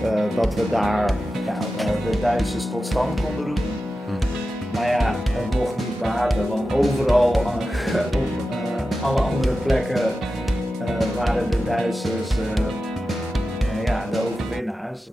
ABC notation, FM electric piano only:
X:1
M:4/4
L:1/16
Q:1/4=115
K:E
V:1 name="FM electric piano"
[F,B,DB]2 [F,B,DF]3 [F,B,DB]3 [F,B,DB]2 [F,B,=D^DB]3 [F,B,DB]3 | [F,B,DB]2 [F,B,DB]2 z2 [F,B,DB]2 [F,B,DB]2 z [F,B,DB]2 z3 | [G,B,EB]6 [G,B,EG] [G,B,EB]6- [G,B,EB] z2 | [G,B,E^EF]6 [G,B,=EB] [G,B,E^A] [G,B,EB]6 [F,B,DB]2- |
[F,B,DB]4- [F,B,DB] z [F,B,D^A] [F,B,DB]6- [F,B,DB] z2 | [F,B,DB]6 [F,B,DB] [F,B,DB] [F,B,D^A]6- [F,B,DA] z | [G,B,EB]6 [G,B,EB] [G,B,EB]6- [G,B,EB] z2 |]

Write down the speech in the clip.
eh, dat we daar ja, eh, de Duitsers tot stand konden roepen. Hm. Maar ja, het mocht niet baten, want overal eh, op eh, alle andere plekken eh, waren de Duitsers eh, eh, ja, de overwinnaars.